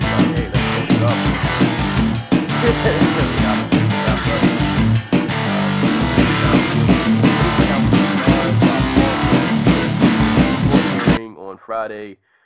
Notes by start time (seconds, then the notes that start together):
0.01 A2 E3 A3, kick, ride
0.19 snare, ride
0.36 kick, ride
0.54 D2 A2 D3, kick, crash
0.72 muted distorted electric guitar stroke, ride
0.90 D2 A2, snare, ride
1.08 G2 D3 G3, ride
1.26 muted distorted electric guitar stroke, kick, ride
1.43 E2 B2 E3, kick, ride
1.60 A#2 F3 A#3, snare, ride
1.79 G2 D3 G3, kick, ride
1.96 D2 A2, kick, ride
2.15 ride
2.32 snare, ride
2.49 D2 A2 D3, ride
2.66 G2 D3 G3, kick, ride
2.84 kick, ride
3.01 D2 A2 D3, snare, ride
3.19 E2 B2 E3, kick, ride
3.37 D2 A2 D3, kick, ride
3.55 muted distorted electric guitar stroke, ride
3.72 D2 A2, snare, ride
3.90 G2 D3 G3, ride
4.07 muted distorted electric guitar stroke, kick, ride
4.25 E2 B2 E3, kick, ride
4.41 A#2 F3 A#3, snare, ride
4.59 G2 D3 G3, kick, ride
4.77 D2 A2, kick, ride
4.95 ride
5.12 snare, ride
5.29 D2 A2 D3, ride
5.46 G2 D3 G3
5.83 D2 A2 D3, snare
6.00 E2 B2 E3, floor tom
6.17 D2 A2 D3, kick, snare, crash
6.44 kick
6.53 F2 C3 F3, snare, open hi-hat
6.71 D2 A2
6.88 E2 B2 E3, kick, snare, open hi-hat
7.06 D2 A2
7.23 D2 A2 D3, snare, open hi-hat
7.41 kick
7.58 C3 G3 C4, kick, snare, open hi-hat
7.76 D2 A2
7.84 kick
7.92 G2 D3 G3, snare, open hi-hat
8.10 muted distorted electric guitar stroke
8.27 E2 B2 E3, kick, snare, open hi-hat
8.44 D2 A2
8.61 C3 G3 C4, snare, open hi-hat
8.80 kick
8.96 D2 A2 D3, kick, snare, open hi-hat
9.23 kick
9.31 F2 C3 F3, snare, open hi-hat
9.50 D2 A2
9.66 E2 B2 E3, kick, snare, open hi-hat
9.83 D2 A2
10.00 D2 A2 D3, snare, open hi-hat
10.20 kick
10.36 C3 G3 C4, kick, snare, open hi-hat
10.54 D2 A2
10.64 kick
10.71 G2 D3 G3, snare, open hi-hat
10.90 muted distorted electric guitar stroke
11.06 A2 E3 A3, kick, snare, open hi-hat